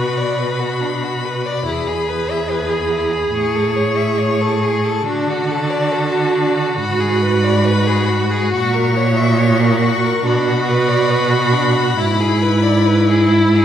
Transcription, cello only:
Already playing: B2
1.68 E2
3.34 A2
5.06 D3
6.77 G#2
8.52 A#2
10.24 B2
11.98 G#2

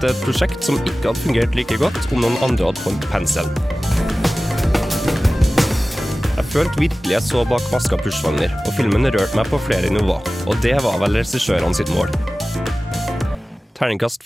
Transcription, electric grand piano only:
0.22 A#3 D4 F4 A4
0.75 C4 D4 F4 A5
2.22 F3 C4 C5 E5
3.97 C4 E4 F4 A4
4.50 C4 E4 F4 A4
5.03 A#3 D4 E4 G4
5.97 A#3 D4 E4 G4
8.25 A#3 D4 F4 A4
8.79 A#3 D4 F4 A4
9.32 C4 D4 F4 A5
10.25 C4 D4 F4 A4
12.55 C4 E4 F4 A4
13.08 C4 E4 F4 A4

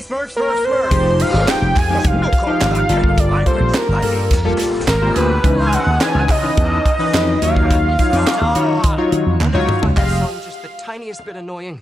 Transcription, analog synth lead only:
0.36 A#4
0.64 C5
1.21 F5
1.49 G5
1.78 G#5
2.06 F5
3.19 D5
3.47 C5
3.76 A#4
4.89 A#4
5.17 B4
5.67 G#5
5.74 F#5
6.02 G#5
6.30 D#5
7.43 F5
8.69 D#5
9.98 F5

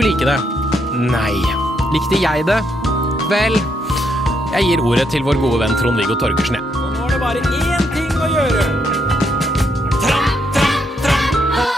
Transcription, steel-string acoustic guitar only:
0.02 C#3 G#3 A#3 E4
0.37 G#3 A#3 E4
0.72 C#3 G#3 A#3 E4
1.08 G#3 A#3 E4
1.43 C#3 G#3 A#3 E4
1.78 G#3 A#3 E4
2.14 G#3 A#3 E4
2.48 G#3 A#3 E4
2.84 C3 G3 A#3 D#4
3.19 G3 A#3 D#4
3.54 C3 G3 A#3 D#4
3.90 G3 A#3 D#4
4.26 C3 G3 A#3 D#4
4.61 G3 A#3 D#4
4.96 C3 G3 A#3 D#4
5.30 G#3 C4 F4
5.66 C#3 G#3 C4 F4
6.02 G#3 C4 F4
6.37 C#3 G#3 C4 F4
6.72 G#3 C4 F4
7.08 C#3 G#3 C4 F4
7.44 G#3 C4 F4
7.78 C#3 G#3 C4 F4
8.14 G#3 C4 F4
8.49 G#3 C4 G4 A#4
8.85 C4 G4 A#4
9.20 G#3 C4 G4 A#4
9.56 C4 G4 A#4
9.91 G#3 C4 G4 A#4
10.26 C4 G4 A#4
10.61 G#3 C4 G4 A#4
10.96 C4 G4 A#4
11.32 C#3 A#3 E4 G#4

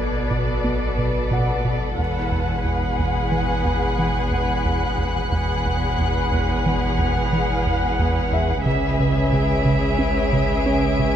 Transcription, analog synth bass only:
Already playing: B3
0.31 B2
0.64 B3
0.98 B2
1.31 B2
1.65 B2
1.98 E2
2.32 E2
2.65 E2
2.99 E2
3.32 E3
3.65 E2
3.98 E3
4.31 E2
4.65 E2
4.98 E2
5.32 E2
5.66 E2
5.99 E2
6.32 E2
6.66 E3
6.99 E2
7.33 E3
7.67 E2
7.99 E2
8.32 E2
8.66 C#3
9.00 C#3
9.33 C#3
9.65 C#3
9.99 C#4
10.33 C#3
10.66 C#4
10.99 C#3

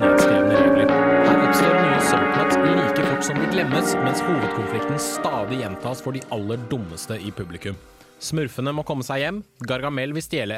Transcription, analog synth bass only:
0.56 A1
0.90 A#1
1.45 F#1
1.96 F#1
2.33 F#2
2.52 F#2
3.37 D2
3.72 D#2
4.28 A#1
5.14 A#1
5.33 A#1
6.20 F#1
6.54 G1
7.10 F1
7.60 F1
7.97 D#2
8.17 D#2
9.03 F#1

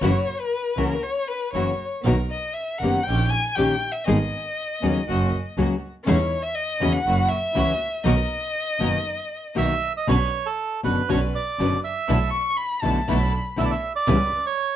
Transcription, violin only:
0.01 C#5
0.40 B4
0.78 A#4
1.03 C#5
1.28 B4
1.53 C#5
2.30 D#5
2.54 E5
2.79 F#5
3.04 G5
3.30 G#5
3.55 G5
3.92 E5
4.04 D#5
6.06 C#5
6.43 E5
6.55 D#5
6.93 F#5
7.29 E5
8.04 D#5
12.31 C#6
12.57 B5
12.82 A5
13.09 B5

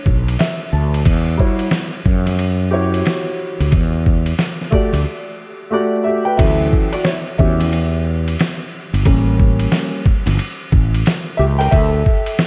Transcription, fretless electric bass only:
0.06 B1
0.73 D2
1.06 E2
2.05 F#2
3.60 D2
3.72 E2
4.93 D2
6.39 D2
7.39 E2
8.93 G1
9.05 A1
10.27 G1
10.72 A1
11.39 C#2
11.72 D2

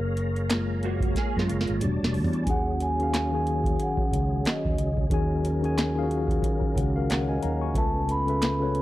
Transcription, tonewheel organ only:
Already playing: G#4 C#5 F5 A#5
1.82 G3 D5 A5
2.48 F#3 C#4 G#4
5.11 A#4
7.74 C#3 A3 B3

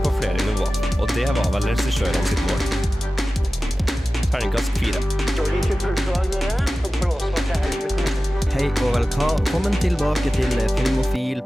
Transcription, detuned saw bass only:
0.05 G1
0.66 F#1
0.92 G1
1.09 A#1
1.62 A1
1.96 G1
2.49 G1
2.84 G1
3.71 G1
3.88 A#1
4.41 G1
5.63 G1
6.50 G1
6.67 A#1
7.20 G1
7.37 G1
7.89 G1
8.42 G1
9.29 G1
9.46 A#1
9.99 G1

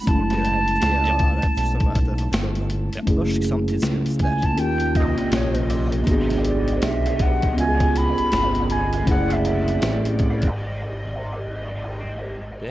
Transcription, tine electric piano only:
0.03 A3 C#4
0.08 G#3 E4
3.03 A3 C#4
3.08 E4 G#4
4.53 A#3 C#4
4.58 F4 G4
6.03 A#3 D4
6.09 B3 F#4 G#4
7.54 B3 C#4
7.59 F4 F#4
7.68 G#4
9.03 A3 C#4
9.08 E4 G#4

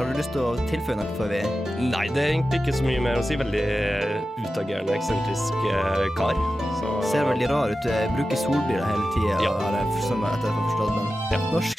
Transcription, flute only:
4.88 A5
5.38 C6
5.82 D6
6.18 C6
6.60 B5
7.02 A5
7.46 F5
8.32 A5
8.81 D6
9.24 C6
9.61 A5
10.11 B5
10.46 C6

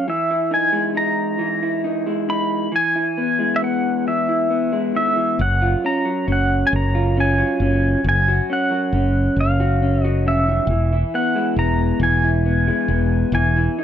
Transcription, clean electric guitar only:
0.08 E3
0.31 E4
0.51 D#4
0.72 G#3 E4
0.95 D#4
1.39 E3
1.63 E4
1.84 D#4
2.06 G#3 E4
2.29 D#4
2.72 E3
2.96 E4
3.18 B3
3.39 G#3 E4
3.62 B3
4.07 E3
4.29 E4
4.50 B3
4.72 G#3 E4
4.95 D#3
5.17 E3
5.39 F#2
5.62 F4
5.84 C#4
6.05 F#3
6.27 C#4
6.71 F#2
6.95 F4
7.17 C#4
7.38 F#3 F4
7.62 C#4
8.05 F#2
8.28 F#4
8.50 C#4
8.71 F#3 F#4
8.94 C#4
9.60 F#4
9.82 C#4
10.04 F#3 F#4
10.26 C#3
10.48 D#3
10.70 E3
10.92 E4
11.14 B3
11.35 G#3 E4
11.58 B3
12.01 E3
12.24 E4
12.46 B3
12.67 G#3 E4
12.90 B3
13.33 E3
13.56 E4
13.78 D#4

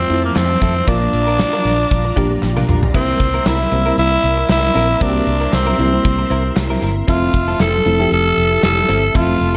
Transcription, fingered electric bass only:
0.10 F2
0.36 F2
0.62 F2
0.88 A#1
1.13 A#1
1.65 A#1
1.91 A#1
2.17 A#1
2.43 A#1
2.68 A#1
2.95 C2
3.20 C2
3.46 C2
3.72 C2
3.98 C2
4.24 C2
4.49 C2
4.75 A#1
5.01 C2
5.27 C2
5.53 C2
5.79 C2
6.05 C2
6.31 C2
6.56 C2
6.82 G1
7.08 F1
7.34 F1
7.60 F1
7.86 F1
8.12 F1
8.38 F1
8.63 F1
8.89 G1
9.15 F1
9.41 F1

